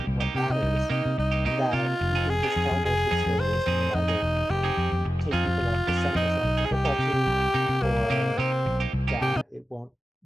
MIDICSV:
0, 0, Header, 1, 5, 480
1, 0, Start_track
1, 0, Key_signature, -3, "minor"
1, 0, Tempo, 554017
1, 59, Time_signature, 4, 2, 24, 8
1, 8155, End_track
2, 0, Start_track
2, 0, Title_t, "Tenor saxophone"
2, 0, Program_c, 0, 66
2, 314, Note_on_c, 0, 67, 86
2, 444, Note_on_c, 0, 63, 96
2, 457, Note_off_c, 0, 67, 0
2, 783, Note_off_c, 0, 63, 0
2, 789, Note_on_c, 0, 63, 82
2, 1007, Note_off_c, 0, 63, 0
2, 1031, Note_on_c, 0, 63, 81
2, 1248, Note_off_c, 0, 63, 0
2, 1271, Note_on_c, 0, 63, 87
2, 1510, Note_on_c, 0, 65, 95
2, 1523, Note_off_c, 0, 63, 0
2, 1992, Note_on_c, 0, 68, 109
2, 2005, Note_off_c, 0, 65, 0
2, 2464, Note_off_c, 0, 68, 0
2, 2472, Note_on_c, 0, 68, 107
2, 2945, Note_on_c, 0, 72, 98
2, 2958, Note_off_c, 0, 68, 0
2, 3418, Note_on_c, 0, 63, 98
2, 3431, Note_off_c, 0, 72, 0
2, 3897, Note_on_c, 0, 67, 92
2, 3910, Note_off_c, 0, 63, 0
2, 4384, Note_off_c, 0, 67, 0
2, 4619, Note_on_c, 0, 65, 96
2, 5302, Note_off_c, 0, 65, 0
2, 5341, Note_on_c, 0, 63, 105
2, 5766, Note_on_c, 0, 68, 77
2, 5779, Note_off_c, 0, 63, 0
2, 5830, Note_on_c, 0, 67, 115
2, 5843, Note_off_c, 0, 68, 0
2, 6780, Note_on_c, 0, 58, 97
2, 6793, Note_off_c, 0, 67, 0
2, 7262, Note_on_c, 0, 60, 85
2, 7275, Note_off_c, 0, 58, 0
2, 7626, Note_off_c, 0, 60, 0
2, 7986, Note_on_c, 0, 67, 96
2, 8112, Note_on_c, 0, 63, 97
2, 8125, Note_off_c, 0, 67, 0
2, 8155, Note_off_c, 0, 63, 0
2, 8155, End_track
3, 0, Start_track
3, 0, Title_t, "Clean electric guitar"
3, 0, Program_c, 1, 27
3, 177, Note_on_c, 1, 67, 96
3, 185, Note_on_c, 1, 63, 90
3, 192, Note_on_c, 1, 58, 72
3, 287, Note_off_c, 1, 58, 0
3, 292, Note_off_c, 1, 63, 0
3, 297, Note_on_c, 1, 58, 72
3, 301, Note_off_c, 1, 67, 0
3, 302, Note_on_c, 1, 63, 74
3, 312, Note_on_c, 1, 67, 67
3, 413, Note_off_c, 1, 67, 0
3, 419, Note_off_c, 1, 63, 0
3, 448, Note_off_c, 1, 58, 0
3, 775, Note_on_c, 1, 58, 91
3, 781, Note_on_c, 1, 63, 89
3, 788, Note_on_c, 1, 67, 97
3, 893, Note_off_c, 1, 67, 0
3, 904, Note_off_c, 1, 63, 0
3, 965, Note_off_c, 1, 58, 0
3, 1139, Note_on_c, 1, 67, 67
3, 1147, Note_on_c, 1, 63, 61
3, 1156, Note_on_c, 1, 58, 52
3, 1243, Note_off_c, 1, 58, 0
3, 1249, Note_off_c, 1, 63, 0
3, 1253, Note_off_c, 1, 67, 0
3, 1254, Note_on_c, 1, 58, 80
3, 1260, Note_on_c, 1, 63, 98
3, 1264, Note_on_c, 1, 67, 96
3, 1373, Note_off_c, 1, 67, 0
3, 1382, Note_off_c, 1, 63, 0
3, 1444, Note_off_c, 1, 58, 0
3, 1484, Note_on_c, 1, 58, 88
3, 1495, Note_on_c, 1, 63, 81
3, 1499, Note_on_c, 1, 67, 88
3, 1616, Note_off_c, 1, 67, 0
3, 1623, Note_off_c, 1, 63, 0
3, 1679, Note_off_c, 1, 58, 0
3, 1865, Note_on_c, 1, 68, 67
3, 1870, Note_on_c, 1, 63, 59
3, 1879, Note_on_c, 1, 60, 49
3, 1964, Note_off_c, 1, 60, 0
3, 1969, Note_off_c, 1, 63, 0
3, 1975, Note_off_c, 1, 68, 0
3, 2107, Note_on_c, 1, 68, 95
3, 2113, Note_on_c, 1, 63, 94
3, 2120, Note_on_c, 1, 60, 91
3, 2205, Note_off_c, 1, 60, 0
3, 2212, Note_off_c, 1, 63, 0
3, 2215, Note_on_c, 1, 60, 58
3, 2218, Note_off_c, 1, 68, 0
3, 2222, Note_on_c, 1, 63, 67
3, 2229, Note_on_c, 1, 68, 68
3, 2328, Note_off_c, 1, 68, 0
3, 2339, Note_off_c, 1, 63, 0
3, 2366, Note_off_c, 1, 60, 0
3, 2691, Note_on_c, 1, 60, 81
3, 2696, Note_on_c, 1, 63, 97
3, 2707, Note_on_c, 1, 68, 102
3, 2809, Note_off_c, 1, 68, 0
3, 2819, Note_off_c, 1, 63, 0
3, 2882, Note_off_c, 1, 60, 0
3, 3173, Note_on_c, 1, 60, 74
3, 3181, Note_on_c, 1, 63, 75
3, 3187, Note_on_c, 1, 68, 90
3, 3291, Note_off_c, 1, 68, 0
3, 3297, Note_off_c, 1, 63, 0
3, 3302, Note_on_c, 1, 68, 69
3, 3303, Note_off_c, 1, 60, 0
3, 3308, Note_on_c, 1, 63, 51
3, 3313, Note_on_c, 1, 60, 51
3, 3400, Note_off_c, 1, 60, 0
3, 3403, Note_off_c, 1, 63, 0
3, 3410, Note_off_c, 1, 68, 0
3, 3537, Note_on_c, 1, 68, 96
3, 3543, Note_on_c, 1, 63, 77
3, 3548, Note_on_c, 1, 60, 74
3, 3644, Note_off_c, 1, 60, 0
3, 3649, Note_off_c, 1, 63, 0
3, 3654, Note_off_c, 1, 68, 0
3, 4019, Note_on_c, 1, 68, 101
3, 4028, Note_on_c, 1, 63, 91
3, 4033, Note_on_c, 1, 60, 77
3, 4122, Note_off_c, 1, 60, 0
3, 4130, Note_off_c, 1, 63, 0
3, 4133, Note_on_c, 1, 60, 62
3, 4138, Note_off_c, 1, 68, 0
3, 4140, Note_on_c, 1, 63, 71
3, 4148, Note_on_c, 1, 68, 68
3, 4248, Note_off_c, 1, 68, 0
3, 4259, Note_off_c, 1, 63, 0
3, 4285, Note_off_c, 1, 60, 0
3, 4603, Note_on_c, 1, 60, 85
3, 4613, Note_on_c, 1, 63, 94
3, 4620, Note_on_c, 1, 68, 87
3, 4724, Note_off_c, 1, 68, 0
3, 4735, Note_off_c, 1, 63, 0
3, 4798, Note_off_c, 1, 60, 0
3, 5087, Note_on_c, 1, 60, 80
3, 5093, Note_on_c, 1, 63, 92
3, 5099, Note_on_c, 1, 68, 103
3, 5204, Note_off_c, 1, 68, 0
3, 5209, Note_off_c, 1, 63, 0
3, 5214, Note_on_c, 1, 68, 65
3, 5218, Note_off_c, 1, 60, 0
3, 5219, Note_on_c, 1, 63, 58
3, 5323, Note_off_c, 1, 63, 0
3, 5328, Note_on_c, 1, 60, 90
3, 5330, Note_off_c, 1, 68, 0
3, 5334, Note_on_c, 1, 63, 90
3, 5340, Note_on_c, 1, 68, 83
3, 5449, Note_off_c, 1, 68, 0
3, 5457, Note_off_c, 1, 63, 0
3, 5520, Note_off_c, 1, 60, 0
3, 5696, Note_on_c, 1, 68, 68
3, 5705, Note_on_c, 1, 63, 59
3, 5711, Note_on_c, 1, 60, 48
3, 5807, Note_off_c, 1, 63, 0
3, 5809, Note_off_c, 1, 60, 0
3, 5819, Note_off_c, 1, 68, 0
3, 5935, Note_on_c, 1, 67, 87
3, 5940, Note_on_c, 1, 63, 79
3, 5949, Note_on_c, 1, 58, 76
3, 6040, Note_off_c, 1, 58, 0
3, 6047, Note_off_c, 1, 63, 0
3, 6050, Note_on_c, 1, 58, 60
3, 6052, Note_off_c, 1, 67, 0
3, 6057, Note_on_c, 1, 63, 70
3, 6062, Note_on_c, 1, 67, 67
3, 6170, Note_off_c, 1, 67, 0
3, 6178, Note_off_c, 1, 63, 0
3, 6203, Note_off_c, 1, 58, 0
3, 6532, Note_on_c, 1, 58, 84
3, 6539, Note_on_c, 1, 63, 96
3, 6547, Note_on_c, 1, 67, 87
3, 6653, Note_off_c, 1, 67, 0
3, 6667, Note_off_c, 1, 63, 0
3, 6722, Note_off_c, 1, 58, 0
3, 7016, Note_on_c, 1, 58, 80
3, 7022, Note_on_c, 1, 63, 91
3, 7030, Note_on_c, 1, 67, 99
3, 7131, Note_off_c, 1, 67, 0
3, 7141, Note_off_c, 1, 63, 0
3, 7204, Note_off_c, 1, 58, 0
3, 7258, Note_on_c, 1, 58, 75
3, 7269, Note_on_c, 1, 63, 92
3, 7275, Note_on_c, 1, 67, 94
3, 7373, Note_off_c, 1, 67, 0
3, 7384, Note_off_c, 1, 63, 0
3, 7445, Note_off_c, 1, 58, 0
3, 7626, Note_on_c, 1, 67, 66
3, 7634, Note_on_c, 1, 63, 63
3, 7638, Note_on_c, 1, 58, 59
3, 7728, Note_off_c, 1, 58, 0
3, 7731, Note_off_c, 1, 63, 0
3, 7737, Note_off_c, 1, 67, 0
3, 7864, Note_on_c, 1, 67, 96
3, 7873, Note_on_c, 1, 63, 102
3, 7882, Note_on_c, 1, 58, 84
3, 7970, Note_off_c, 1, 58, 0
3, 7976, Note_off_c, 1, 63, 0
3, 7981, Note_on_c, 1, 58, 61
3, 7983, Note_off_c, 1, 67, 0
3, 7987, Note_on_c, 1, 63, 73
3, 7994, Note_on_c, 1, 67, 81
3, 8095, Note_off_c, 1, 67, 0
3, 8103, Note_off_c, 1, 63, 0
3, 8129, Note_off_c, 1, 58, 0
3, 8155, End_track
4, 0, Start_track
4, 0, Title_t, "Fingered electric bass"
4, 0, Program_c, 2, 33
4, 63, Note_on_c, 2, 36, 118
4, 230, Note_off_c, 2, 36, 0
4, 300, Note_on_c, 2, 48, 102
4, 389, Note_off_c, 2, 48, 0
4, 431, Note_on_c, 2, 48, 104
4, 508, Note_off_c, 2, 48, 0
4, 542, Note_on_c, 2, 36, 108
4, 709, Note_off_c, 2, 36, 0
4, 781, Note_on_c, 2, 48, 98
4, 869, Note_off_c, 2, 48, 0
4, 914, Note_on_c, 2, 48, 113
4, 990, Note_off_c, 2, 48, 0
4, 1023, Note_on_c, 2, 36, 107
4, 1263, Note_on_c, 2, 48, 95
4, 1276, Note_off_c, 2, 36, 0
4, 1430, Note_off_c, 2, 48, 0
4, 1501, Note_on_c, 2, 48, 109
4, 1669, Note_off_c, 2, 48, 0
4, 1740, Note_on_c, 2, 29, 115
4, 2077, Note_off_c, 2, 29, 0
4, 2221, Note_on_c, 2, 41, 92
4, 2309, Note_off_c, 2, 41, 0
4, 2350, Note_on_c, 2, 41, 106
4, 2427, Note_off_c, 2, 41, 0
4, 2462, Note_on_c, 2, 29, 93
4, 2629, Note_off_c, 2, 29, 0
4, 2702, Note_on_c, 2, 41, 102
4, 2789, Note_off_c, 2, 41, 0
4, 2826, Note_on_c, 2, 41, 112
4, 2905, Note_off_c, 2, 41, 0
4, 2934, Note_on_c, 2, 29, 114
4, 3104, Note_off_c, 2, 29, 0
4, 3179, Note_on_c, 2, 41, 98
4, 3347, Note_off_c, 2, 41, 0
4, 3417, Note_on_c, 2, 41, 103
4, 3586, Note_off_c, 2, 41, 0
4, 3659, Note_on_c, 2, 28, 102
4, 3827, Note_off_c, 2, 28, 0
4, 3899, Note_on_c, 2, 29, 126
4, 4067, Note_off_c, 2, 29, 0
4, 4135, Note_on_c, 2, 41, 83
4, 4225, Note_off_c, 2, 41, 0
4, 4264, Note_on_c, 2, 41, 97
4, 4343, Note_off_c, 2, 41, 0
4, 4378, Note_on_c, 2, 29, 103
4, 4546, Note_off_c, 2, 29, 0
4, 4617, Note_on_c, 2, 41, 106
4, 4706, Note_off_c, 2, 41, 0
4, 4742, Note_on_c, 2, 41, 106
4, 4822, Note_off_c, 2, 41, 0
4, 4855, Note_on_c, 2, 29, 107
4, 5024, Note_off_c, 2, 29, 0
4, 5094, Note_on_c, 2, 41, 86
4, 5264, Note_off_c, 2, 41, 0
4, 5329, Note_on_c, 2, 41, 109
4, 5500, Note_off_c, 2, 41, 0
4, 5574, Note_on_c, 2, 35, 102
4, 5744, Note_off_c, 2, 35, 0
4, 5813, Note_on_c, 2, 36, 110
4, 5983, Note_off_c, 2, 36, 0
4, 6053, Note_on_c, 2, 48, 102
4, 6144, Note_off_c, 2, 48, 0
4, 6179, Note_on_c, 2, 48, 94
4, 6294, Note_on_c, 2, 36, 98
4, 6307, Note_off_c, 2, 48, 0
4, 6464, Note_off_c, 2, 36, 0
4, 6536, Note_on_c, 2, 48, 109
4, 6625, Note_off_c, 2, 48, 0
4, 6662, Note_on_c, 2, 48, 115
4, 6742, Note_off_c, 2, 48, 0
4, 6775, Note_on_c, 2, 36, 101
4, 6944, Note_off_c, 2, 36, 0
4, 7018, Note_on_c, 2, 48, 95
4, 7186, Note_off_c, 2, 48, 0
4, 7264, Note_on_c, 2, 48, 101
4, 7499, Note_on_c, 2, 35, 98
4, 7512, Note_off_c, 2, 48, 0
4, 7667, Note_off_c, 2, 35, 0
4, 7740, Note_on_c, 2, 36, 115
4, 7907, Note_off_c, 2, 36, 0
4, 7980, Note_on_c, 2, 48, 99
4, 8068, Note_off_c, 2, 48, 0
4, 8110, Note_on_c, 2, 48, 107
4, 8155, Note_off_c, 2, 48, 0
4, 8155, End_track
5, 0, Start_track
5, 0, Title_t, "Muted clean electric guitar strokes"
5, 52, Note_on_c, 9, 29, 40
5, 138, Note_off_c, 9, 29, 0
5, 423, Note_on_c, 9, 29, 50
5, 510, Note_off_c, 9, 29, 0
5, 533, Note_on_c, 9, 29, 38
5, 620, Note_off_c, 9, 29, 0
5, 662, Note_on_c, 9, 29, 49
5, 749, Note_off_c, 9, 29, 0
5, 903, Note_on_c, 9, 29, 43
5, 990, Note_off_c, 9, 29, 0
5, 1018, Note_on_c, 9, 29, 42
5, 1105, Note_off_c, 9, 29, 0
5, 1384, Note_on_c, 9, 29, 54
5, 1470, Note_off_c, 9, 29, 0
5, 1626, Note_on_c, 9, 29, 45
5, 1713, Note_off_c, 9, 29, 0
5, 1736, Note_on_c, 9, 29, 46
5, 1822, Note_off_c, 9, 29, 0
5, 2338, Note_on_c, 9, 29, 55
5, 2425, Note_off_c, 9, 29, 0
5, 2457, Note_on_c, 9, 29, 44
5, 2543, Note_off_c, 9, 29, 0
5, 2577, Note_on_c, 9, 29, 49
5, 2664, Note_off_c, 9, 29, 0
5, 2819, Note_on_c, 9, 29, 52
5, 2906, Note_off_c, 9, 29, 0
5, 2936, Note_on_c, 9, 29, 48
5, 3022, Note_off_c, 9, 29, 0
5, 3062, Note_on_c, 9, 29, 42
5, 3148, Note_off_c, 9, 29, 0
5, 3410, Note_on_c, 9, 29, 45
5, 3497, Note_off_c, 9, 29, 0
5, 3655, Note_on_c, 9, 29, 44
5, 3741, Note_off_c, 9, 29, 0
5, 3783, Note_on_c, 9, 29, 38
5, 3869, Note_off_c, 9, 29, 0
5, 3896, Note_on_c, 9, 29, 38
5, 3983, Note_off_c, 9, 29, 0
5, 4258, Note_on_c, 9, 29, 47
5, 4345, Note_off_c, 9, 29, 0
5, 4375, Note_on_c, 9, 29, 47
5, 4462, Note_off_c, 9, 29, 0
5, 4501, Note_on_c, 9, 29, 50
5, 4588, Note_off_c, 9, 29, 0
5, 4734, Note_on_c, 9, 29, 47
5, 4821, Note_off_c, 9, 29, 0
5, 4851, Note_on_c, 9, 29, 38
5, 4938, Note_off_c, 9, 29, 0
5, 4978, Note_on_c, 9, 29, 51
5, 5065, Note_off_c, 9, 29, 0
5, 5459, Note_on_c, 9, 29, 52
5, 5546, Note_off_c, 9, 29, 0
5, 5571, Note_on_c, 9, 29, 41
5, 5658, Note_off_c, 9, 29, 0
5, 5813, Note_on_c, 9, 29, 43
5, 5899, Note_off_c, 9, 29, 0
5, 6180, Note_on_c, 9, 29, 37
5, 6267, Note_off_c, 9, 29, 0
5, 6295, Note_on_c, 9, 29, 37
5, 6381, Note_off_c, 9, 29, 0
5, 6424, Note_on_c, 9, 29, 56
5, 6511, Note_off_c, 9, 29, 0
5, 6663, Note_on_c, 9, 29, 38
5, 6750, Note_off_c, 9, 29, 0
5, 6903, Note_on_c, 9, 29, 45
5, 6990, Note_off_c, 9, 29, 0
5, 7141, Note_on_c, 9, 29, 47
5, 7228, Note_off_c, 9, 29, 0
5, 7383, Note_on_c, 9, 29, 42
5, 7470, Note_off_c, 9, 29, 0
5, 7504, Note_on_c, 9, 29, 45
5, 7591, Note_off_c, 9, 29, 0
5, 7738, Note_on_c, 9, 29, 35
5, 7825, Note_off_c, 9, 29, 0
5, 8105, Note_on_c, 9, 29, 59
5, 8155, Note_off_c, 9, 29, 0
5, 8155, End_track
0, 0, End_of_file